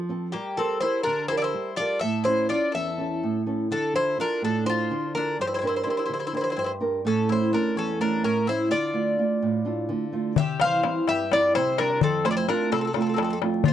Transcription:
Already playing: nylon-string guitar F3
0.09 nylon-string guitar C4 F4 A4
0.32 nylon-string guitar G3, mandolin A#3, bouzouki G4
0.57 mandolin C4, nylon-string guitar G4 A4 A#4, bouzouki A4
0.81 mandolin E4, nylon-string guitar G4 A4 A#4, bouzouki C5
1.03 nylon-string guitar D3, mandolin D4, bouzouki A#4
1.28 mandolin E4, nylon-string guitar G4 A4 A#4, bouzouki C5
1.37 mandolin F4, bouzouki D5
1.42 mandolin E4, bouzouki C5
1.54 nylon-string guitar G3
1.76 mandolin F4, nylon-string guitar G4 A4 A#4, bouzouki D5
1.99 nylon-string guitar A2, mandolin A4, bouzouki E5
2.24 nylon-string guitar C#4 E4 A4, mandolin E4, bouzouki C5
2.49 nylon-string guitar C#4 E4 A4, mandolin F4, bouzouki D5
2.72 nylon-string guitar E2, mandolin A4, bouzouki E5
2.98 nylon-string guitar C#4 E4 A4
3.23 nylon-string guitar A2
3.46 nylon-string guitar C#4 E4 A4
3.71 nylon-string guitar D3, mandolin D4, bouzouki A4
3.93 nylon-string guitar D4 F4 A4, mandolin E4, bouzouki C5
4.18 nylon-string guitar D4 F4 A4, mandolin D4, bouzouki A#4
4.42 nylon-string guitar A2, mandolin D4, bouzouki A4
4.65 nylon-string guitar D4 F4 A4, bouzouki C5
4.70 mandolin F4
4.91 nylon-string guitar D3
5.14 nylon-string guitar D4 F4 A4, mandolin D4, bouzouki A#4
5.39 nylon-string guitar G2, mandolin G4, bouzouki C5
5.47 mandolin E4, bouzouki C5
5.54 mandolin E4, bouzouki C5
5.59 mandolin E4, bouzouki C5
5.63 nylon-string guitar D4 G4 A#4
5.67 mandolin E4, bouzouki C5
5.76 mandolin E4, bouzouki C5
5.83 nylon-string guitar D4 G4, mandolin E4, bouzouki C5
5.88 mandolin E4, nylon-string guitar A#4, bouzouki C5
5.97 mandolin E4, bouzouki C5
6.05 nylon-string guitar D3, mandolin E4, bouzouki C5
6.13 mandolin E4, bouzouki C5
6.19 mandolin E4, bouzouki C5
6.27 mandolin E4, bouzouki C5
6.33 nylon-string guitar D4 G4 A#4, mandolin E4, bouzouki C5
6.41 mandolin E4, bouzouki C5
6.50 mandolin E4, bouzouki C5
6.57 nylon-string guitar G2, mandolin E4, bouzouki C5
6.64 mandolin E4, bouzouki C5
6.80 nylon-string guitar D4 G4 A#4
7.05 nylon-string guitar A2, mandolin C#4, bouzouki A4
7.29 nylon-string guitar A3 C#4 E4, mandolin E4, bouzouki C5
7.52 nylon-string guitar A3 C#4 E4, mandolin D4, bouzouki A#4
7.76 nylon-string guitar E2, mandolin C#4, bouzouki A4
8.00 nylon-string guitar A3 C#4 E4, mandolin D4, bouzouki A#4
8.23 nylon-string guitar A2, mandolin C#4, bouzouki A#4
8.47 nylon-string guitar A3 C#4 E4, mandolin E4, bouzouki C5
8.71 nylon-string guitar D3, mandolin F4, bouzouki D5
8.94 nylon-string guitar A3 D4 F4
9.19 nylon-string guitar A3 D4 F4
9.42 nylon-string guitar A2
9.65 nylon-string guitar A3 D4 F4
9.89 nylon-string guitar D3
10.12 nylon-string guitar A3 D4 F4
10.36 nylon-string guitar C3, mandolin G4, bouzouki E5, darbuka dum
10.60 nylon-string guitar E3 G3 C4, mandolin C5, bouzouki F5, darbuka tek
10.72 darbuka tek
10.83 nylon-string guitar G3 C4 E4, darbuka tek
11.08 nylon-string guitar G2, mandolin G4, bouzouki E5, darbuka tek
11.31 nylon-string guitar G3 C4 E4, mandolin F4, bouzouki D5, darbuka tek
11.55 nylon-string guitar C3, mandolin E4, bouzouki C5, darbuka tek
11.67 darbuka tek
11.78 nylon-string guitar G3 C4 E4, mandolin D4, bouzouki A#4, darbuka tek
11.90 darbuka tek
12.01 nylon-string guitar F2, mandolin C4, bouzouki A4, darbuka dum
12.24 nylon-string guitar A3 C4 F4, mandolin E4, bouzouki C5, darbuka tek
12.31 mandolin F4, bouzouki D5
12.37 mandolin E4, bouzouki C5, darbuka tek
12.48 nylon-string guitar A3 C4 F4, mandolin D4, bouzouki A#4, darbuka tek
12.72 nylon-string guitar C3, mandolin C4, bouzouki A4, darbuka tek
12.78 mandolin C4, bouzouki A4
12.85 mandolin C4, bouzouki A4
12.93 nylon-string guitar A3 C4 F4, mandolin C4, bouzouki A4, darbuka tek
13.01 mandolin C4, bouzouki A4
13.07 mandolin C4, bouzouki A4
13.14 mandolin C4, bouzouki A4
13.18 nylon-string guitar F2, darbuka tek
13.23 mandolin C4, bouzouki A4
13.29 mandolin C4, darbuka tek
13.33 bouzouki A4
13.42 nylon-string guitar A3 C4 F4, darbuka tek
13.54 darbuka tek
13.64 nylon-string guitar A#2, mandolin F4, darbuka dum
13.68 bouzouki C5

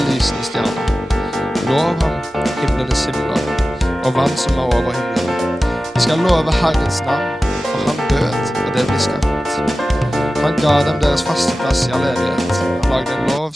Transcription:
Already playing: tuba A#1, grand piano D4 F4 A#4
0.09 snare
0.20 tuba G1, grand piano A#3 G4 A4, kick, crash
0.43 closed hi-hat
0.54 tuba G1, grand piano A#3 G4 A4
0.65 snare, closed hi-hat
0.77 grand piano A#3 G4 A4
0.88 tuba G1, kick, closed hi-hat
1.10 tuba G1, grand piano A#3 G4 A4, kick, closed hi-hat
1.33 tuba G1, grand piano A#3 G4 A4, closed hi-hat
1.55 tuba G1, snare, closed hi-hat
1.67 grand piano A#3 G4 A4
1.78 tuba G1, closed hi-hat
2.01 tuba D2, grand piano D4 F4 A4, kick, closed hi-hat
2.23 closed hi-hat
2.34 tuba D2, grand piano D4 F4 A4
2.46 snare, closed hi-hat
2.57 grand piano D4 F4 A4
2.68 tuba D2, kick, closed hi-hat
2.91 tuba D2, grand piano D4 F4 A4, kick, closed hi-hat
3.13 tuba D2, grand piano D4 F4 A4, closed hi-hat
3.36 tuba D2, snare, closed hi-hat
3.47 grand piano D4 F4 A4
3.58 tuba D2, kick, closed hi-hat
3.81 tuba F2, grand piano C4 F4 A#4, kick, closed hi-hat
4.04 closed hi-hat
4.15 tuba F2, grand piano C4 F4 A#4
4.26 snare, closed hi-hat
4.38 grand piano C4 F4 A#4
4.49 tuba F2, kick, closed hi-hat
4.71 tuba F2, grand piano C4 F4 C5, kick, closed hi-hat
4.94 grand piano C4 F4 A#4, closed hi-hat
5.16 tuba F2, snare, closed hi-hat
5.28 grand piano C4 F4 A4
5.39 tuba F2, closed hi-hat, cowbell
5.62 tuba A#1, grand piano D4 F4 A#4, kick, closed hi-hat
5.84 closed hi-hat
5.95 tuba A#1, grand piano D4 F4 A#4, mid tom
6.07 snare, closed hi-hat
6.18 grand piano D4 F4 A#4
6.29 tuba A#1, kick, closed hi-hat
6.52 tuba A#1, grand piano D4 F4 A#4, kick, closed hi-hat
6.74 tuba A#1, grand piano D4 F4 A#4 G5, kick, closed hi-hat
6.86 mid tom
6.97 grand piano F5
7.08 grand piano D4 F4 A#4
7.19 grand piano D5
7.42 tuba G1, grand piano A#3 G4 A4, kick, crash
7.64 grand piano A#3 G4 C5, closed hi-hat
7.76 tuba G1
7.87 snare, closed hi-hat
7.98 grand piano A#3 G4 A4
8.10 tuba G1, kick, closed hi-hat
8.21 mid tom
8.32 tuba G1, grand piano A#3 G4 A4, closed hi-hat
8.55 tuba G1, grand piano A#3 G4 A4, closed hi-hat
8.77 tuba G1, snare, closed hi-hat
8.89 grand piano A#3 G4 A4, mid tom
9.00 tuba G1, closed hi-hat, cowbell
9.22 tuba D2, grand piano D4 F4 A4, kick, closed hi-hat
9.45 grand piano D4 F4 A4, closed hi-hat
9.56 tuba D2
9.68 snare, closed hi-hat
9.79 grand piano D4 F4 C5
9.90 tuba D2, kick, closed hi-hat
10.02 mid tom
10.13 tuba D2, grand piano D4 F4 A4, closed hi-hat
10.35 tuba D2, grand piano D4 F4 A4, closed hi-hat
10.58 tuba D2, snare, closed hi-hat
10.69 grand piano D4 F4 A4, mid tom
10.80 tuba D2, closed hi-hat
11.03 tuba F2, grand piano C4 F4 A#4, kick, closed hi-hat
11.25 grand piano C4 F4 A#4, closed hi-hat
11.37 tuba F2
11.48 snare, closed hi-hat
11.59 grand piano C4 F4 A#4
11.71 tuba F2, kick, closed hi-hat
11.82 mid tom
11.93 tuba F2, grand piano C4 F4 A#4, closed hi-hat
12.16 tuba F2, grand piano C4 F4 A#4, closed hi-hat
12.38 tuba F2, snare, closed hi-hat
12.49 grand piano C4 F4 A#4, mid tom
12.61 tuba F2, closed hi-hat, cowbell
12.83 tuba A#1, grand piano D4 F4 A#4, kick, closed hi-hat
13.06 grand piano D4 F4 A#4, closed hi-hat
13.17 tuba A#1
13.28 snare, closed hi-hat

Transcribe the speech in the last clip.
lysende stjerner. Lov ham, himlenes himler, og vann som er over himlene. De skal love Herrens navn, for han bød, og det blir skapt. Han ga dem deres faste plass i all evighet. Han lagde en lov